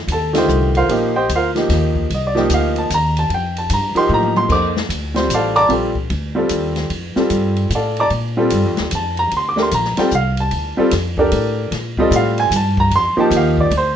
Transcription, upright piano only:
0.12 A4 A5
0.33 D3 D#3 A3 F4
0.37 G4 C5 D#5 G5
0.77 F4 A#4 C5 F5
0.89 F3 A#3 D#4 G4
1.16 G4 C5 D#5 G5
1.35 F4 A#4 C5 F5
1.55 F3 A#3 D#4 G4
2.14 D#5
2.27 D5
2.35 F3 A#3 D#4 G4
2.40 D#5
2.54 F5
2.78 A5
2.94 A#5
3.19 A5
3.34 G5
3.58 A5
3.73 A#5
3.95 F3 D#4 G4 A#4 C6
4.14 A#5
4.37 C6
4.49 A#3 D#4 A4 C5 D6
5.14 G3 C4 F4 C5
5.34 A4 D5 F5 A5
5.56 D5 A5 A#5 D6
5.69 G3 C4 F4 A4
6.35 G3 C4 F4 A4
7.16 G3 C4 F4 A4
7.75 A4 D5 F5 A5
8.00 D5 A5 A#5 D6
8.37 G3 C4 F4 A4
8.95 A5
9.19 A#5
9.37 C6
9.49 D6
9.56 A3 D4 G4 A#4
9.62 C6
9.74 A#5
9.97 G3 C4 F4 A4 G5
10.15 F5
10.40 A5
10.77 G3 C4 F4 A4
11.18 D4 G4 A4 A#4
11.98 G3 C4 F4 A4 D#5
12.16 F5
12.40 G#5
12.56 A5
12.80 A#5
12.96 C6
13.17 F3 A#3 D#4 G4 A5
13.36 F5
13.60 D5
13.77 C5

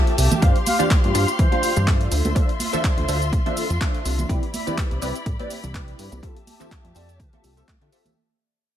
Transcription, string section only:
Already playing: G4 E5 A5
0.42 F5 C6
2.11 F4 E5 C6
4.29 E4 D5 B5
6.23 G4 E5 A5

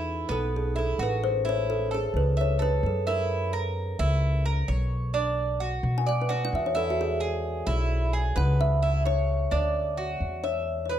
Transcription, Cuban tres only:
Already playing: E4
0.29 B3
0.76 E4
0.99 F#4
1.45 E4
1.91 A4
2.37 E5
2.59 A4
3.07 E4
3.53 A#4
3.99 E4
4.46 A#4
4.68 C#5
5.14 D4
5.60 F#4
6.07 D5
6.29 F#4
6.75 E4
7.20 G#4
7.67 E4
8.13 G#4
8.36 B4
8.82 E4
9.05 C#5
9.51 D4
9.97 F#4
10.44 E5
10.89 B4

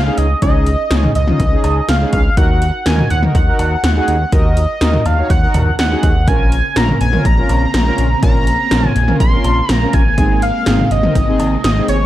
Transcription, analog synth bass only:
Already playing: C#2
0.18 C#2
0.42 C#2
0.91 C#2
1.15 C#2
1.40 C#2
1.64 C#2
1.88 C#2
2.13 C#2
2.37 D#2
2.86 D#2
3.10 D#2
3.35 D#2
3.59 D#2
3.84 D#2
4.08 D#2
4.32 D#2
4.81 D#2
5.06 D#2
5.30 D#2
5.54 D#2
5.79 D#2
6.03 D#2
6.28 A#1
6.76 A#1
7.01 A#1
7.25 A#1
7.49 A#1
7.74 A#1
7.98 A#1
8.23 A#1
8.71 A#1
8.96 A#1
9.20 A#1
9.45 A#1
9.69 A#1
9.93 A#1
10.18 G#1
10.67 G#1
10.91 G#1
11.15 G#1
11.40 G#1
11.64 G#1
11.89 G#1

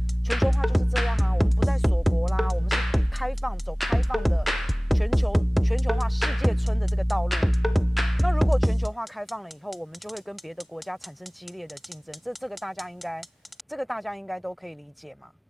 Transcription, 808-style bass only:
Already playing: A#1
0.42 A#1
0.75 A#1
1.19 A#1
1.41 A#1
1.62 A#1
1.84 D#1
2.06 A#1
2.94 D#1
3.92 D#1
4.25 D#1
4.69 D#1
4.91 D#1
5.13 D#1
5.35 A#1
5.57 A#1
6.44 A#1
7.43 A#1
7.76 A#1
8.19 A#1
8.41 A#1
8.63 A#1

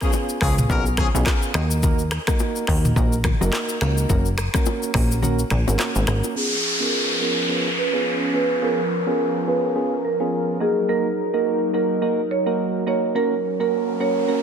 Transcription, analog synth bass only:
0.42 C#2
0.70 B1
1.15 B1
1.55 D#2
2.68 D#2
2.96 A#1
3.41 F#1
3.81 C#2
4.10 F#1
4.95 A#1
5.51 A#1
5.68 G#1
5.96 G#1
6.08 G#1

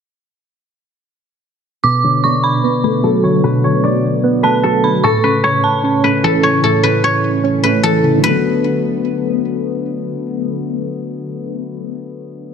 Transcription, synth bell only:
1.84 D6
2.24 C#6
2.44 B5
4.44 A5
4.84 B5
5.04 C#6
5.44 B5
5.64 A5

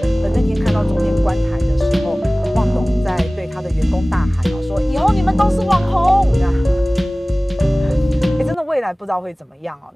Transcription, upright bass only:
0.03 F1
0.66 G1
1.29 A1
1.61 C2
1.93 F1
2.24 G1
2.56 G#1
3.18 D#2
3.81 C#2
4.14 F2
4.45 A#1
5.08 F#1
5.72 G#1
6.33 C2
6.66 A#1
6.98 C#2
7.61 C2
8.24 A#1

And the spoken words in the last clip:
呃那天看到中天关台的时候，旺董在对他的员工大喊哦，说以后你们都是网红，哎，真的未来不知道会怎么样哦。